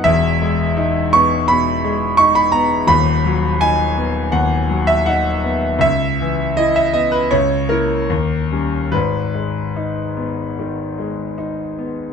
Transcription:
<<
  \new Staff \with { instrumentName = "Grand piano" } { \time 4/4 \key gis \minor \tempo 4 = 80 e''4. cis'''8 b''4 cis'''16 b''16 ais''8 | b''4 gis''4 fis''8. e''16 fis''8 r8 | e''4 dis''16 e''16 dis''16 b'16 cis''8 ais'4. | b'2.~ b'8 r8 | }
  \new Staff \with { instrumentName = "Grand piano" } { \clef bass \time 4/4 \key gis \minor <e,, e,>8 gis8 dis'8 b8 b,8 gis8 dis'8 b8 | <dis,, dis,>8 fis8 dis'8 b8 dis,8 fis8 dis'8 b8 | cis,8 e8 e'8 b8 cis,8 <ais e'>8 dis,8 <g cis'>8 | <gis,, gis,>8 gis8 dis'8 b8 dis8 gis8 dis'8 b8 | }
>>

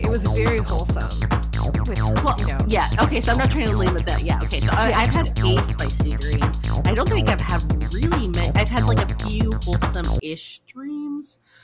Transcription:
<<
  \new Staff \with { instrumentName = "Acid bass" } { \clef bass \time 4/4 \key g \mixolydian \tempo 4 = 141 a,16 r16 a,8 g,16 a,16 a,,16 r8 a,16 r16 a,16 a,16 r16 a,,16 e16 | a,16 r16 a,8 g,16 a,16 a,,16 r8 a,16 r16 a,16 a,16 r16 a,,16 e16 | a,16 r16 a,8 g,16 a,16 a,,16 r8 a,16 r16 a,16 a,8 c'16 a,16 | a,16 r16 a,8 g,16 a,16 a,,16 r8 a,16 r16 a,16 a,16 r16 a,,16 e16 |
a,16 r16 a,8 g,16 a,16 a,,16 r8 a,16 r16 a,16 a,16 r16 a,,16 e16 | a,16 r16 a,8 g,16 a,16 a,,16 r8 a,16 r16 a,16 a,16 r16 a,,16 e16 | }
  \new Staff \with { instrumentName = "Sub bass" } { \clef bass \time 4/4 \key g \mixolydian r8 a,,16 a,,16 r8 a,,16 a,,16 r8 a,,16 a,,16 r8 a,,16 a,,16 | r8 a,,16 a,,16 r8 a,,16 a,,16 r8 a,,16 a,,16 r8 a,,16 a,,16 | r8 a,,16 a,,16 r8 a,,16 a,,16 r8 a,,16 a,,16 r8 a,,16 a,,16 | r8 a,,16 a,,16 r8 a,,16 a,,16 r8 a,,16 a,,16 r8 a,,16 a,,16 |
r8 a,,16 a,,16 r8 a,,16 a,,16 r8 a,,16 a,,16 r8 a,,16 a,,16 | r8 a,,16 a,,16 r8 a,,16 a,,16 r8 a,,16 a,,16 r8 a,,16 a,,16 | }
  \new DrumStaff \with { instrumentName = "Drums" } \drummode { \time 4/4 <hh bd>16 hh16 <hho bd>16 hh16 <hc hh bd>16 hh16 hho16 hh16 <hh bd>16 hho16 hho16 hh16 <hc hh bd>16 hh16 hho16 hh16 | <hh bd>16 hh16 hho16 hh16 <hc hh bd>16 hh16 hho16 hh16 <hh bd>16 hh16 hho16 hh16 <hc hh bd>16 hh16 hho16 hh16 | <hh bd>16 hh16 <hho bd>16 hh16 <hc hh bd>16 hh16 hho16 hh16 <hh bd>16 hho16 hho16 hh16 <hc hh bd>16 hh16 hho16 hh16 | <hh bd>16 hh16 hho16 hh16 <hc hh bd>16 hh16 hho16 hh16 <hh bd>16 hh16 hho16 hh16 <hc hh bd>16 hh16 hho16 hh16 |
<hh bd>16 hh16 <hho bd>16 hh16 <hc hh bd>16 hh16 hho16 hh16 <hh bd>16 hho16 hho16 hh16 <hc hh bd>16 hh16 hho16 hh16 | <hh bd>16 hh16 hho16 hh16 <hc hh bd>16 hh16 hho16 hh16 <hh bd>16 hh16 hho16 hh16 <hc hh bd>16 hh16 hho16 hh16 | }
>>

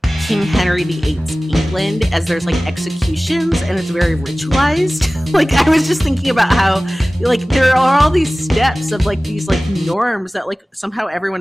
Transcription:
<<
  \new Staff \with { instrumentName = "Fingered electric bass" } { \clef bass \time 4/4 \key f \dorian \tempo 4 = 120 ees,8 ees16 ees16 ees,8 ees8 ees,16 ees,16 ees8 ees,8 ees8 | f,8 f16 f16 f,8 f8 f,16 f,16 f8 f,8 f8 | ees,8 ees16 ees16 ees,8 ees8 ees,16 ees,16 ees8 ees,8 ees8 | f,8 f16 f16 f,8 f8 f,16 f,16 f8 f,8 f8 |
ees,8 ees16 ees16 ees,8 ees8 ees,16 ees,16 ees8 ees,8 ees8 | }
  \new DrumStaff \with { instrumentName = "Drums" } \drummode { \time 4/4 <cymc bd>8 hh16 hh16 <bd sn>8 hh16 hh16 <hh bd>8 hh16 hh16 <bd sn>16 sn16 hho16 hh16 | <hh bd>8 hh16 hh16 <bd sn>8 hh16 hh16 <hh bd>8 hh16 hh16 <bd sn>8 hho16 hh16 | <hh bd>8 hh16 hh16 <bd sn>8 hh16 hh16 <hh bd>8 hh16 hh16 <bd sn>16 <hh sn>16 hho16 hh16 | <hh bd>8 hh16 hh16 <bd sn>8 hh16 hh16 <hh bd>16 hh16 hh16 hh16 <bd sn>16 sn16 hho16 hh16 |
<hh bd>8 hh16 hh16 <bd sn>8 hh16 hh16 <hh bd>8 hh16 hh16 <bd sn>16 <hh sn>16 hho16 hh16 | }
>>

